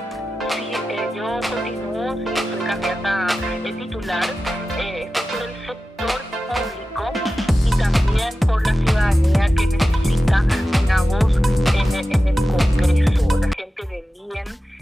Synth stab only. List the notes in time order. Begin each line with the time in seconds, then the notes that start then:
0.40 A3 F4 C5
0.74 A3 F4 C5
0.97 A3 F4 C5
1.57 A3 F4 C5
2.26 A3 F4 C5
2.60 A3 F4 C5
2.83 A3 F4 C5
3.43 A3 F4 C5
4.12 A3 F4 C5
4.46 A3 F4 C5
4.70 A3 F4 C5
5.29 A3 F4 C5
5.98 A3 F4 C5
6.32 A3 F4 C5
6.56 A3 F4 C5
7.15 A3 F4 C5